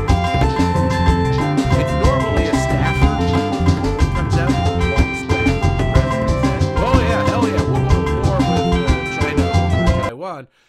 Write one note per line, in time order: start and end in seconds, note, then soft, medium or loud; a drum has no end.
0.08 1.07 F2 medium
0.08 0.25 F2 medium
0.08 0.40 G4 medium
0.08 0.44 F5 loud
0.08 kick medium
0.08 closed hi-hat medium
0.08 high conga loud
0.08 low agogo medium
0.08 shekere medium
0.24 0.59 C4 medium
0.24 closed hi-hat soft
0.24 low agogo medium
0.24 shekere soft
0.34 0.49 C2 medium
0.34 low conga medium
0.41 0.75 A3 medium
0.41 0.73 A4 medium
0.41 0.91 A5 loud
0.41 muted clean electric guitar stroke medium
0.41 kick medium
0.41 closed hi-hat soft
0.41 high conga loud
0.49 shekere medium
0.56 0.73 F2 medium
0.56 0.91 C4 medium
0.56 snare medium
0.56 closed hi-hat medium
0.56 low agogo medium
0.74 0.97 F2 medium
0.74 1.40 C3 medium
0.74 1.39 A3 medium
0.74 1.05 C5 medium
0.74 closed hi-hat soft
0.74 high conga medium
0.74 low conga soft
0.83 low conga medium
0.90 1.23 C4 medium
0.90 1.22 A5 medium
0.90 closed hi-hat medium
0.90 low conga soft
0.90 low agogo medium
0.90 shekere medium
0.98 1.21 F2 loud
1.06 1.38 A4 medium
1.06 muted clean electric guitar stroke medium
1.06 kick medium
1.06 closed hi-hat medium
1.06 high conga medium
1.06 low agogo medium
1.24 1.38 C2 medium
1.24 1.54 C4 medium
1.24 closed hi-hat soft
1.30 low conga medium
1.30 shekere medium
1.38 1.55 D3 medium
1.38 2.03 F3 medium
1.38 1.71 A3 medium
1.38 1.71 G4 medium
1.38 1.56 F5 medium
1.38 closed hi-hat medium
1.38 high conga medium
1.38 low agogo medium
1.55 1.87 C4 soft
1.55 1.76 F5 medium
1.55 snare medium
1.55 closed hi-hat medium
1.64 1.79 C2 medium
1.64 low conga soft
1.70 2.02 C3 medium
1.70 2.03 A3 medium
1.70 2.04 C5 medium
1.70 closed hi-hat medium
1.70 high conga loud
1.70 low conga soft
1.70 low agogo medium
1.70 shekere medium
1.74 1.89 E5 medium
1.79 low conga medium
1.88 1.97 D2 medium
1.88 2.20 C4 medium
1.88 2.08 F5 medium
1.88 closed hi-hat soft
2.03 2.20 C2 loud
2.03 2.37 C3 medium
2.03 2.21 C5 medium
2.03 2.54 E5 medium
2.03 kick medium
2.03 closed hi-hat medium
2.03 high conga medium
2.03 low agogo medium
2.03 shekere medium
2.20 2.51 E4 medium
2.20 2.52 A4 medium
2.20 closed hi-hat soft
2.20 low agogo medium
2.28 2.45 G2 medium
2.28 low conga medium
2.36 3.00 E3 medium
2.36 2.67 C4 soft
2.36 kick medium
2.36 closed hi-hat soft
2.36 high conga loud
2.36 shekere soft
2.45 shekere medium
2.53 2.69 C2 medium
2.53 2.85 E4 medium
2.53 2.84 G4 medium
2.53 2.84 E5 medium
2.53 snare medium
2.53 closed hi-hat medium
2.53 low conga soft
2.53 low agogo medium
2.53 shekere soft
2.62 shekere soft
2.68 2.92 C2 medium
2.68 3.00 G2 medium
2.68 3.00 C4 medium
2.68 closed hi-hat soft
2.68 high conga loud
2.77 low conga medium
2.85 3.01 E4 soft
2.85 3.17 G4 medium
2.85 3.05 G5 medium
2.85 closed hi-hat soft
2.85 low agogo medium
2.95 3.02 C2 medium
2.95 shekere soft
3.02 3.17 D2 loud
3.02 3.68 D3 medium
3.02 3.68 F5 medium
3.02 kick medium
3.02 snare soft
3.02 high conga medium
3.02 low agogo medium
3.02 shekere soft
3.18 3.33 F2 medium
3.18 3.29 C4 medium
3.18 3.50 A4 medium
3.18 snare soft
3.27 3.51 D4 soft
3.27 low conga medium
3.27 shekere medium
3.33 3.50 G2 medium
3.33 3.99 F3 medium
3.33 3.68 A#3 medium
3.33 snare medium
3.33 high conga loud
3.33 low agogo medium
3.51 3.84 D4 medium
3.51 3.82 G4 medium
3.51 snare medium
3.59 3.74 F2 medium
3.66 3.99 D3 medium
3.66 4.00 A#3 medium
3.66 snare medium
3.66 high conga medium
3.66 low agogo medium
3.66 shekere loud
3.77 low conga medium
3.83 3.92 G1 medium
3.83 3.99 D4 medium
3.83 3.99 A4 medium
3.83 snare medium
3.99 4.15 F1 medium
3.99 4.98 F2 medium
3.99 4.83 G4 medium
3.99 muted clean electric guitar stroke medium
3.99 kick medium
3.99 closed hi-hat medium
3.99 high conga medium
3.99 low agogo medium
3.99 shekere medium
4.09 low conga soft
4.15 4.24 D2 medium
4.15 5.14 A3 medium
4.15 closed hi-hat soft
4.15 low agogo medium
4.25 low conga medium
4.31 4.55 C2 medium
4.31 5.30 F3 soft
4.31 4.64 G4 medium
4.31 closed hi-hat soft
4.31 high conga medium
4.31 shekere medium
4.47 5.96 C4 soft
4.47 snare medium
4.47 closed hi-hat medium
4.47 low agogo medium
4.52 4.81 F5 loud
4.57 4.65 F2 medium
4.57 low conga medium
4.65 5.31 C3 medium
4.65 4.97 A4 medium
4.65 closed hi-hat soft
4.65 high conga medium
4.65 shekere medium
4.74 4.89 F2 medium
4.81 5.01 G4 medium
4.81 5.12 G5 medium
4.81 kick medium
4.81 snare soft
4.81 closed hi-hat soft
4.81 low agogo medium
4.81 shekere soft
4.96 muted clean electric guitar stroke medium
4.96 kick medium
4.96 closed hi-hat medium
4.96 high conga loud
4.96 low conga medium
4.96 low agogo medium
4.96 shekere medium
5.00 5.47 F2 medium
5.00 5.98 G4 medium
5.14 muted clean electric guitar stroke medium
5.14 closed hi-hat soft
5.22 low conga soft
5.22 shekere soft
5.29 5.94 F3 medium
5.29 5.61 A4 medium
5.29 5.49 G5 medium
5.29 closed hi-hat soft
5.29 high conga medium
5.29 low conga soft
5.29 low agogo medium
5.29 shekere medium
5.40 low conga medium
5.46 5.54 F1 medium
5.46 5.62 G2 medium
5.46 5.81 F5 medium
5.46 snare medium
5.46 closed hi-hat medium
5.56 low conga soft
5.61 5.86 F1 medium
5.61 5.79 A2 medium
5.61 5.94 G4 medium
5.61 closed hi-hat soft
5.61 high conga loud
5.61 low conga soft
5.61 low agogo medium
5.61 shekere medium
5.77 5.95 A#2 medium
5.77 6.12 E5 medium
5.77 closed hi-hat soft
5.77 low conga medium
5.87 5.95 B1 medium
5.94 6.05 C2 medium
5.94 6.28 C3 medium
5.94 6.24 E3 medium
5.94 6.11 C4 medium
5.94 6.42 E4 medium
5.94 6.10 C5 medium
5.94 kick medium
5.94 closed hi-hat medium
5.94 high conga medium
5.94 low agogo medium
5.94 shekere medium
5.99 6.75 G4 medium
6.03 6.11 A2 medium
6.03 low conga soft
6.11 6.26 A2 medium
6.11 7.10 C4 medium
6.11 6.43 C5 medium
6.11 closed hi-hat soft
6.11 low agogo medium
6.22 7.25 E3 medium
6.22 low conga medium
6.28 6.36 A1 medium
6.28 6.58 D5 medium
6.28 kick medium
6.28 closed hi-hat soft
6.28 high conga medium
6.28 shekere medium
6.36 6.51 C2 medium
6.43 7.42 E4 medium
6.43 6.75 G4 medium
6.43 snare medium
6.43 closed hi-hat medium
6.43 low agogo medium
6.52 low conga medium
6.59 6.93 G2 medium
6.59 6.91 C5 medium
6.59 closed hi-hat soft
6.59 high conga loud
6.59 shekere medium
6.76 6.92 A1 medium
6.76 6.84 F4 medium
6.76 7.08 A#4 medium
6.76 kick medium
6.76 closed hi-hat soft
6.76 low agogo medium
6.76 shekere soft
6.84 6.93 G4 soft
6.92 7.26 C3 medium
6.92 7.75 G4 medium
6.92 7.39 C5 medium
6.92 kick medium
6.92 closed hi-hat medium
6.92 high conga medium
6.92 low conga loud
6.92 low agogo medium
6.92 shekere medium
7.01 7.08 E2 medium
7.08 7.61 G2 medium
7.08 8.08 C4 medium
7.08 7.40 C5 medium
7.08 closed hi-hat soft
7.19 low conga soft
7.19 shekere soft
7.25 7.90 E3 medium
7.25 closed hi-hat soft
7.25 high conga loud
7.25 low conga soft
7.25 low agogo medium
7.25 shekere medium
7.36 low conga medium
7.42 7.90 E4 soft
7.42 7.74 A4 medium
7.42 snare medium
7.42 closed hi-hat medium
7.51 low conga soft
7.57 7.90 G2 medium
7.57 closed hi-hat soft
7.57 high conga loud
7.57 low conga soft
7.57 low agogo medium
7.57 shekere medium
7.67 7.82 C3 medium
7.74 7.90 G4 medium
7.74 7.91 G4 medium
7.74 closed hi-hat soft
7.74 low conga medium
7.83 7.90 C2 medium
7.89 8.06 F2 medium
7.89 8.89 F2 medium
7.89 8.72 G4 medium
7.89 8.22 A4 medium
7.89 kick medium
7.89 closed hi-hat medium
7.89 high conga medium
7.89 low agogo medium
7.89 shekere medium
8.00 low conga soft
8.06 8.15 D2 medium
8.06 9.05 A3 medium
8.06 closed hi-hat soft
8.06 low agogo medium
8.17 low conga medium
8.22 8.45 C2 medium
8.22 8.55 G4 medium
8.22 closed hi-hat soft
8.22 high conga medium
8.22 shekere medium
8.39 10.05 C4 medium
8.39 8.77 F5 loud
8.39 snare medium
8.39 closed hi-hat medium
8.39 low agogo medium
8.47 8.56 F3 medium
8.47 low conga medium
8.55 9.23 C3 medium
8.55 8.88 A4 medium
8.55 closed hi-hat soft
8.55 high conga medium
8.55 shekere medium
8.64 8.80 F3 medium
8.72 8.89 G4 medium
8.72 9.07 G5 medium
8.72 kick medium
8.72 closed hi-hat soft
8.72 low agogo medium
8.72 shekere soft
8.87 9.38 F2 medium
8.87 9.20 G4 medium
8.87 9.87 G4 medium
8.87 kick medium
8.87 closed hi-hat medium
8.87 high conga medium
8.87 low conga medium
8.87 low agogo medium
8.87 shekere medium
9.06 9.86 A3 medium
9.06 closed hi-hat soft
9.13 low conga soft
9.13 shekere soft
9.20 10.09 F3 medium
9.20 9.53 A4 medium
9.20 9.31 G5 medium
9.20 closed hi-hat soft
9.20 high conga medium
9.20 low conga soft
9.20 low agogo medium
9.20 shekere medium
9.37 9.46 F2 medium
9.37 9.55 F2 soft
9.37 9.69 F5 medium
9.37 snare medium
9.37 closed hi-hat medium
9.47 low conga soft
9.54 9.77 F2 medium
9.54 9.72 G2 medium
9.54 9.86 G4 medium
9.54 closed hi-hat soft
9.54 high conga medium
9.54 low conga soft
9.54 low agogo soft
9.54 shekere medium
9.70 9.89 A2 medium
9.70 10.02 E5 medium
9.70 closed hi-hat medium
9.70 low conga medium
9.79 9.86 F3 medium
9.87 9.96 A#1 medium
9.87 10.09 A#2 medium
9.87 10.09 F4 medium
9.87 10.02 C5 medium
9.87 kick medium
9.87 closed hi-hat medium
9.87 high conga medium
9.87 low conga soft
9.87 low agogo medium
9.87 shekere medium
9.94 10.01 G2 medium
9.94 low conga soft
10.02 10.09 G2 medium
10.02 10.09 C4 medium
10.02 10.09 C5 medium
10.02 closed hi-hat soft
10.02 low conga soft
10.02 low agogo medium
10.02 shekere soft